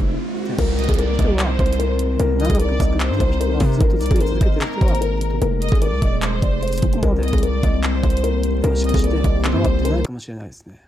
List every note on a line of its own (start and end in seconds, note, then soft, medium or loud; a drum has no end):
0.00 0.17 F1 loud
0.00 0.57 G#3 medium
0.00 0.57 C4 medium
0.00 0.57 F4 medium
0.00 0.57 C5 loud
0.00 riser medium
0.59 0.88 C2 loud
0.59 3.78 G3 medium
0.59 3.77 C4 medium
0.59 5.38 D#4 medium
0.59 0.87 A#4 loud
0.59 5.38 A#4 loud
0.59 kick loud
0.59 closed hi-hat medium
0.59 crash loud
0.59 downlifter medium
0.79 0.98 D#5 medium
0.79 closed hi-hat soft
0.84 closed hi-hat medium
0.89 1.18 C2 loud
0.89 0.98 G#4 medium
0.89 kick loud
0.89 closed hi-hat medium
0.94 closed hi-hat medium
0.99 1.17 A#4 medium
0.99 1.37 D5 medium
0.99 closed hi-hat medium
1.19 1.58 C2 loud
1.19 1.37 D#5 medium
1.19 kick loud
1.19 closed hi-hat medium
1.39 2.16 C5 medium
1.39 clap loud
1.39 closed hi-hat medium
1.59 2.17 C2 loud
1.59 1.77 C5 medium
1.59 kick loud
1.59 closed hi-hat soft
1.66 closed hi-hat medium
1.73 closed hi-hat medium
1.79 2.17 A#4 medium
1.79 closed hi-hat medium
1.99 closed hi-hat medium
2.19 2.49 C2 loud
2.19 2.48 A#4 loud
2.19 closed hi-hat medium
2.40 2.59 D#5 medium
2.40 closed hi-hat soft
2.45 closed hi-hat medium
2.50 2.79 C2 loud
2.50 2.59 G#4 medium
2.50 kick loud
2.50 closed hi-hat medium
2.55 closed hi-hat medium
2.60 2.78 A#4 medium
2.60 2.98 D5 medium
2.60 closed hi-hat medium
2.80 3.12 C2 loud
2.80 2.98 D#5 medium
2.80 kick loud
2.80 closed hi-hat medium
3.00 3.77 C5 medium
3.00 clap loud
3.00 closed hi-hat medium
3.10 3.20 G2 loud
3.20 3.59 C2 loud
3.20 3.38 C5 loud
3.20 kick loud
3.20 closed hi-hat medium
3.40 3.78 A#4 medium
3.40 closed hi-hat medium
3.60 3.80 C3 loud
3.60 kick loud
3.60 open hi-hat medium
3.80 4.02 G#1 loud
3.80 7.00 G#3 medium
3.80 5.40 A#3 medium
3.80 4.09 A#4 loud
3.80 kick loud
3.80 closed hi-hat medium
4.01 4.10 C2 loud
4.01 4.20 D5 medium
4.01 closed hi-hat soft
4.06 closed hi-hat medium
4.11 4.40 G#1 loud
4.11 4.20 G#4 medium
4.11 kick loud
4.11 closed hi-hat medium
4.16 closed hi-hat medium
4.21 4.39 A#4 medium
4.21 4.59 C5 medium
4.21 closed hi-hat medium
4.41 4.60 G#1 loud
4.41 4.59 D#5 medium
4.41 kick loud
4.41 closed hi-hat medium
4.61 5.38 A#4 loud
4.61 clap loud
4.61 closed hi-hat medium
4.81 5.39 G#1 loud
4.81 4.99 C5 medium
4.81 kick loud
4.81 closed hi-hat soft
4.88 closed hi-hat medium
4.95 closed hi-hat medium
5.01 5.39 A#4 medium
5.01 closed hi-hat medium
5.21 closed hi-hat medium
5.42 5.71 F1 loud
5.42 7.01 F3 medium
5.42 10.06 C4 medium
5.42 7.01 G#4 loud
5.42 5.70 A#4 loud
5.42 closed hi-hat medium
5.62 5.81 D#5 medium
5.62 closed hi-hat medium
5.69 5.93 G#1 loud
5.69 5.81 G#4 medium
5.69 kick loud
5.69 closed hi-hat medium
5.75 closed hi-hat soft
5.82 6.00 A#4 medium
5.82 6.20 D5 medium
5.82 closed hi-hat medium
5.92 6.02 C2 loud
6.02 6.41 D#1 loud
6.02 6.20 D#5 medium
6.02 kick loud
6.02 closed hi-hat medium
6.22 6.99 C5 medium
6.22 clap loud
6.22 closed hi-hat medium
6.42 6.81 F1 loud
6.42 6.60 D5 medium
6.42 kick loud
6.42 closed hi-hat medium
6.62 7.00 C5 medium
6.62 closed hi-hat soft
6.68 closed hi-hat medium
6.73 closed hi-hat medium
6.78 closed hi-hat medium
6.82 7.02 F1 loud
6.82 kick loud
6.82 closed hi-hat medium
6.82 open hi-hat medium
6.93 closed hi-hat medium
7.03 7.32 C2 loud
7.03 10.06 D#3 medium
7.03 10.06 A#3 medium
7.03 10.06 G4 loud
7.03 7.31 A#4 loud
7.03 kick loud
7.03 closed hi-hat medium
7.23 7.42 D#5 medium
7.23 closed hi-hat soft
7.28 closed hi-hat medium
7.33 7.62 C2 loud
7.33 7.42 G#4 medium
7.33 kick loud
7.33 closed hi-hat medium
7.38 closed hi-hat medium
7.43 7.61 A#4 medium
7.43 7.81 D5 medium
7.43 closed hi-hat medium
7.63 8.02 C2 loud
7.63 7.81 D#5 medium
7.63 kick loud
7.63 closed hi-hat medium
7.83 8.60 C5 medium
7.83 clap loud
7.83 closed hi-hat medium
8.03 8.61 C2 loud
8.03 8.21 C5 medium
8.03 kick loud
8.03 closed hi-hat soft
8.10 closed hi-hat medium
8.17 closed hi-hat medium
8.24 8.61 A#4 medium
8.24 closed hi-hat medium
8.43 closed hi-hat medium
8.64 8.93 C2 loud
8.64 8.92 A#4 loud
8.64 closed hi-hat medium
8.84 9.03 D#5 medium
8.84 closed hi-hat soft
8.89 closed hi-hat medium
8.94 9.23 C2 loud
8.94 9.03 G#4 medium
8.94 kick loud
8.94 closed hi-hat medium
8.99 closed hi-hat medium
9.04 9.22 A#4 medium
9.04 9.42 D5 medium
9.04 closed hi-hat medium
9.24 9.56 C2 loud
9.24 9.42 D#5 medium
9.24 kick loud
9.24 closed hi-hat medium
9.44 10.06 C5 loud
9.44 clap loud
9.44 closed hi-hat medium
9.55 9.64 G2 loud
9.64 10.03 C2 loud
9.64 9.82 C5 loud
9.64 kick loud
9.64 closed hi-hat medium
9.85 10.06 A#4 medium
9.85 closed hi-hat medium